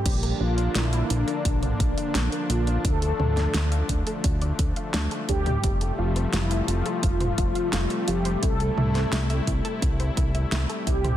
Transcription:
Already playing: G4
0.05 A#1 D3 F3 A#3 D4, kick, closed hi-hat, crash
0.23 A#4, closed hi-hat
0.40 A#1 D4 F4
0.58 D5, closed hi-hat
0.75 A#1 D4 E4, snare, closed hi-hat
0.93 F5, closed hi-hat
1.10 A#1 D4, closed hi-hat
1.28 A#4, closed hi-hat
1.45 A#1 D4, kick, closed hi-hat
1.63 D5, closed hi-hat, mid tom
1.80 A#1 D4, kick, closed hi-hat
1.98 F5, closed hi-hat
2.15 A#1 D4, snare, closed hi-hat
2.32 A#4, closed hi-hat
2.50 A#1 D4 F4, closed hi-hat
2.67 D5, closed hi-hat
2.85 D2 D3 A3 D4 A4, kick, closed hi-hat
3.02 A4, closed hi-hat
3.19 D2 D4, mid tom
3.37 D5, snare, closed hi-hat
3.54 D2 D4, snare, closed hi-hat
3.72 F5, closed hi-hat
3.89 D2 D4, kick, closed hi-hat
4.07 A4, closed hi-hat
4.24 D2 D4, kick, closed hi-hat
4.42 D5, closed hi-hat
4.59 D2 D4, kick, closed hi-hat
4.76 F5, closed hi-hat
4.94 D2 D4, snare, closed hi-hat
5.11 A4, closed hi-hat
5.29 D2 D4 G4, kick, closed hi-hat
5.46 D5, closed hi-hat, mid tom
5.64 F1 C3 F3 G3 F4, kick, closed hi-hat
5.81 A4, closed hi-hat
5.98 F1 F4
6.16 C5, closed hi-hat
6.33 F1 E4 F4, snare, closed hi-hat
6.51 F5, closed hi-hat
6.68 F1 F4, closed hi-hat
6.86 A4, closed hi-hat
7.03 F1 F4, kick, closed hi-hat
7.20 C5, closed hi-hat, mid tom
7.38 F1 F4, kick, closed hi-hat
7.55 F5, closed hi-hat
7.73 F1 F4, snare, closed hi-hat
7.90 A4, closed hi-hat
8.08 F1 F4 G4, closed hi-hat
8.25 C5, closed hi-hat
8.42 C2 E4 A4, kick, closed hi-hat
8.60 A4, closed hi-hat
8.78 C2 E4, mid tom
8.95 C5, snare, closed hi-hat
9.12 C2 E4, snare, closed hi-hat
9.30 E5, closed hi-hat
9.47 C2 E4, kick, closed hi-hat
9.65 A4, closed hi-hat
9.82 C2 E4, kick, closed hi-hat
10.00 C5, closed hi-hat
10.17 C2 E4, kick, closed hi-hat
10.35 E5, closed hi-hat
10.52 C2 E4, snare, closed hi-hat
10.70 A4, closed hi-hat
10.87 C2 E4 G4, kick, closed hi-hat
11.04 C5, closed hi-hat, mid tom

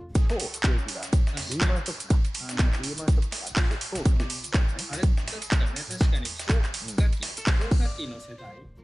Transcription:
0.15 kick, closed hi-hat, ride, tambourine, cabasa
0.30 snare, cabasa
0.40 open hi-hat, ride, tambourine
0.54 closed hi-hat, tambourine, cabasa
0.64 kick, snare, clap, closed hi-hat, ride, cabasa
0.78 cabasa
0.88 open hi-hat, ride, tambourine
1.03 snare, closed hi-hat, tambourine, cabasa
1.12 kick, closed hi-hat, ride, tambourine, cabasa
1.27 snare, cabasa
1.37 snare, open hi-hat, ride, tambourine
1.51 closed hi-hat, ride, tambourine, cabasa
1.61 kick, snare, clap, closed hi-hat, ride, tambourine, cabasa
1.76 cabasa
1.86 open hi-hat, ride, tambourine
2.00 closed hi-hat, tambourine, cabasa
2.10 kick, closed hi-hat, ride, cabasa
2.25 ride, cabasa
2.34 open hi-hat, ride, tambourine
2.49 snare, closed hi-hat, tambourine, cabasa
2.59 kick, snare, clap, closed hi-hat, ride, tambourine, cabasa
2.73 snare, clap, cabasa
2.83 open hi-hat, ride, tambourine
2.97 closed hi-hat, tambourine, cabasa
3.08 kick, closed hi-hat, ride, tambourine, cabasa
3.22 ride, cabasa
3.32 snare, open hi-hat, ride, tambourine
3.47 closed hi-hat, tambourine, cabasa
3.56 kick, snare, clap, closed hi-hat, open hi-hat, tambourine, cabasa
3.71 snare, cabasa
3.81 open hi-hat, ride, tambourine
3.95 snare, closed hi-hat, tambourine, cabasa
4.05 kick, closed hi-hat, ride, tambourine, cabasa
4.20 snare, cabasa
4.30 open hi-hat, ride, tambourine
4.44 closed hi-hat, tambourine, cabasa
4.54 kick, snare, clap, closed hi-hat, ride, cabasa
4.69 cabasa
4.79 open hi-hat, ride, tambourine
4.93 snare, closed hi-hat, tambourine, cabasa
5.02 kick, closed hi-hat, ride, tambourine, cabasa
5.17 snare, cabasa
5.28 snare, open hi-hat, ride, tambourine
5.42 closed hi-hat, ride, tambourine, cabasa
5.52 kick, snare, clap, closed hi-hat, ride, cabasa
5.66 cabasa
5.76 open hi-hat, ride, tambourine
5.91 closed hi-hat, tambourine, cabasa
6.01 kick, snare, closed hi-hat, ride, tambourine, cabasa
6.15 cabasa
6.25 open hi-hat, ride, tambourine
6.39 snare, closed hi-hat, tambourine, cabasa
6.49 kick, snare, clap, closed hi-hat, ride, cabasa
6.64 snare, clap, cabasa
6.74 open hi-hat, ride, tambourine
6.88 closed hi-hat, tambourine, cabasa
6.98 kick, closed hi-hat, ride, cabasa
7.13 ride, cabasa
7.23 snare, open hi-hat, ride, tambourine
7.37 closed hi-hat, tambourine, cabasa
7.47 kick, snare, clap, closed hi-hat, open hi-hat, cabasa
7.61 snare, cabasa
7.71 kick, crash, tambourine
7.86 tambourine

